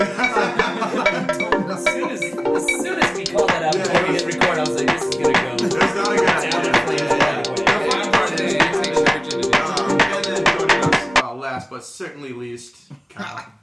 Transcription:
Already playing: C4 F4 C5 D5
0.00 G1, cowbell
0.24 claves
0.36 D4 G4 A#4
0.47 G1
0.59 cross-stick, claves
0.93 D2
1.06 cowbell, claves
1.29 cowbell
1.40 G1, claves
1.52 D4 G4 A#4, cross-stick
1.86 G1, cowbell, claves
2.22 claves
2.33 G1
2.45 D4 G4 A#4
2.68 claves
2.79 D2
3.03 G3 F4 A#4, kick, clap
3.15 G4, shaker
3.26 closed hi-hat
3.34 D4 G4 A#4, shaker
3.49 kick, clap
3.72 closed hi-hat
3.85 G4, closed hi-hat, shaker
3.96 kick, clap
4.08 D4 G4 A#4
4.19 closed hi-hat
4.31 shaker
4.42 kick, clap
4.54 shaker
4.66 closed hi-hat
4.78 G4, shaker
4.89 F4, kick, clap
5.01 G4, shaker
5.12 closed hi-hat
5.24 D4 G4 A#4, shaker
5.35 kick, clap
5.59 closed hi-hat
5.71 G4, closed hi-hat, shaker
5.82 kick, clap
6.05 closed hi-hat
6.17 D4 G4 A#4, shaker
6.28 kick, clap
6.41 shaker
6.52 closed hi-hat
6.64 G4, shaker
6.75 F4, kick, clap
6.87 G4, shaker
6.98 closed hi-hat
7.10 D4 G4 A#4, shaker
7.21 kick, clap
7.45 closed hi-hat
7.57 G4, closed hi-hat, shaker
7.68 kick, clap
7.80 D4 G4 A#4
7.91 closed hi-hat
8.03 shaker
8.14 kick, clap
8.27 shaker
8.38 closed hi-hat
8.50 G4, shaker
8.61 F4, kick, clap
8.73 G4, shaker
8.84 closed hi-hat
8.96 D4 G4 A#4, shaker
9.07 kick, clap
9.31 closed hi-hat
9.43 G4, closed hi-hat, shaker
9.54 kick, clap
9.66 shaker
9.77 G4, closed hi-hat
9.89 D4 G4 A#4, shaker
10.00 kick, clap
10.13 D5, shaker
10.24 closed hi-hat
10.36 G4, shaker
10.47 F4, kick, clap
10.59 G4, shaker
10.70 clap, closed hi-hat
10.82 D4 G4 A#4, shaker
10.93 kick, clap
11.17 clap, closed hi-hat

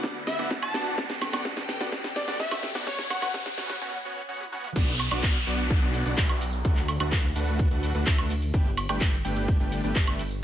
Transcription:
Already playing: D2 D3 E4 B4 F#5, riser
0.03 B3 D4 F#4 D5 F#5, kick, snare, closed hi-hat
0.15 closed hi-hat
0.27 E5, snare, open hi-hat
0.39 B3 D4 F#4 D5 F#5, closed hi-hat
0.51 kick, snare, closed hi-hat
0.62 A5, closed hi-hat, high woodblock
0.74 B3 D4 F#4 D5 F#5, snare, open hi-hat
0.86 open hi-hat
0.98 G2 B3 D4 F#4 A4 D5 F#5 G5, kick, snare, closed hi-hat
1.10 snare, closed hi-hat
1.22 snare, open hi-hat, high woodblock
1.33 B3 D4 F#4 D5 F#5, snare, closed hi-hat, high woodblock
1.45 B3 D4 F#4 D5 F#5, kick, snare, closed hi-hat
1.57 snare, closed hi-hat
1.69 snare, open hi-hat
1.81 B3 D4 F#4 D5 F#5, snare, closed hi-hat
1.92 B3 D4 F#4 D5 F#5, kick, snare, closed hi-hat
2.04 snare, closed hi-hat
2.16 D5, snare, open hi-hat
2.28 B3 D4 F#4 D5 F#5, snare, closed hi-hat
2.40 B3 D4 F#4 D5 E5 F#5, kick, snare, closed hi-hat
2.51 snare, closed hi-hat, high woodblock
2.63 snare, open hi-hat
2.75 B3 D4 F#4 D5 F#5, snare, closed hi-hat
2.87 F#2 E3 B3 C#4 F#4 C#5 F#5, kick, snare, closed hi-hat
2.99 snare, closed hi-hat
3.10 B3 C#4 F#4 C#5 F#5, snare, open hi-hat, high woodblock
3.22 F#5, snare, closed hi-hat, high woodblock
3.34 B3 C#4 F#4 C#5 F#5, kick, snare, closed hi-hat
3.46 snare, closed hi-hat
3.58 B3 C#4 F#4 C#5 F#5, snare, open hi-hat
3.70 snare, closed hi-hat
3.81 B3 C#4 F#4 C#5 F#5
4.05 B3 C#4 F#4 C#5 F#5
4.29 B3 C#4 F#4 C#5 F#5
4.40 high tom
4.52 B3 C#4 F#4 C#5 F#5, mid tom
4.64 mid tom
4.76 B1 B3 D4 F#4 D5 F#5, kick, closed hi-hat, ride, crash, downlifter, shaker
4.88 closed hi-hat, shaker
4.99 open hi-hat, high woodblock, shaker
5.11 B1 B3 D4 F#4 D5 F#5, closed hi-hat, high woodblock, shaker
5.23 kick, clap, closed hi-hat, ride, shaker
5.35 shaker
5.47 B1 B3 D4 F#4 D5 F#5, open hi-hat, shaker
5.59 closed hi-hat, shaker
5.70 kick, closed hi-hat, ride, shaker
5.82 B1 B3 D4 F#4 D5 F#5, closed hi-hat, shaker
5.94 open hi-hat, shaker
6.06 B1 B3 D4 F#4 D5 F#5, closed hi-hat, shaker
6.18 B1 B3 D4 F#4 D5 E5, kick, clap, closed hi-hat, ride, shaker
6.29 high woodblock, shaker
6.41 open hi-hat, shaker
6.53 closed hi-hat, shaker
6.65 D2 A3 D4 F#4 B4 F#5, kick, closed hi-hat, ride, shaker
6.77 clap, closed hi-hat, shaker
6.88 open hi-hat, high woodblock, shaker
7.00 D2 A3 D4 F#4 B4 F#5, closed hi-hat, high woodblock, shaker
7.12 kick, clap, closed hi-hat, ride, shaker
7.24 shaker
7.36 D2 A3 D4 F#4 B4 F#5, open hi-hat, shaker
7.47 closed hi-hat, shaker
7.59 kick, closed hi-hat, ride, shaker
7.71 D2 A3 D4 F#4 B4 F#5, closed hi-hat, shaker
7.83 open hi-hat, shaker
7.95 D2 A3 D4 F#4 B4 F#5, closed hi-hat, shaker
8.07 D2 A3 D4 F#4 B4 E5, kick, clap, closed hi-hat, ride, shaker
8.18 high woodblock, shaker
8.30 open hi-hat, shaker
8.42 open hi-hat, shaker
8.54 G1 A3 D4 G4 B4 G5, kick, closed hi-hat, ride, shaker
8.66 closed hi-hat, shaker
8.77 open hi-hat, high woodblock, shaker
8.89 G1 A3 D4 G4 B4 G5, closed hi-hat, high woodblock, shaker
9.01 kick, clap, closed hi-hat, ride, shaker
9.13 shaker
9.25 G1 A3 D4 G4 B4 G5, open hi-hat, shaker
9.36 closed hi-hat, shaker
9.48 kick, closed hi-hat, ride, shaker
9.60 G1 A3 D4 G4 B4 G5, closed hi-hat, shaker
9.72 open hi-hat, shaker
9.84 G1 A3 D4 G4 B4 G5, closed hi-hat, shaker
9.96 G1 A3 D4 G4 B4 E5, kick, clap, closed hi-hat, ride, shaker
10.07 high woodblock, shaker
10.19 open hi-hat, shaker
10.31 closed hi-hat, shaker

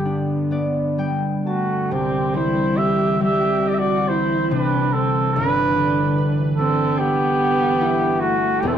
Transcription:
Already playing: G2 D3 G3 B3 G4
0.05 D4
0.51 B3 D5
0.98 G3 G5
1.47 A3 F#4 A5
1.91 C2 C3 D3 E3 C4 G4
2.34 G3 E4 C5
2.77 E4 G4 E5
3.21 G3 G4 E5
3.65 G4 D5
3.74 G4 E5
3.79 F#4 D5
4.08 E4 C5
4.49 C3 D4 B4
4.93 C4 A4
5.33 G1 G2 D4 B4
5.76 D3
6.18 B4
6.56 C4 D4 A4
6.98 B3 G4
7.81 E4
8.20 A3 F#4
8.60 E1 E2 E3 G3 G4
8.65 B3 A4
8.72 C4

